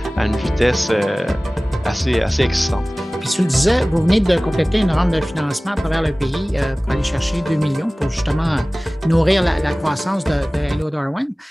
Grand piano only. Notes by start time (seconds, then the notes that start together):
Already playing: G3 C4 D4 E4 C5
0.16 G3 C4 D4 E4 D5
0.42 F3 A3 D4 E4
0.47 A4
2.39 B3 E4
2.44 G4
4.36 B3 E4 F#4
4.45 G4
4.91 G3 C4 E4
4.96 A4
6.87 G3 D4 E4
6.92 C5
9.40 F3 D4 E4
9.45 A4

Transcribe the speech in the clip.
à une vitesse assez, assez excitante. Puis tu le disais, vous venez de compléter une ronde de financement à travers le pays euh, pour aller chercher 2 millions pour justement nourrir la, croissance de, Hello Darwin.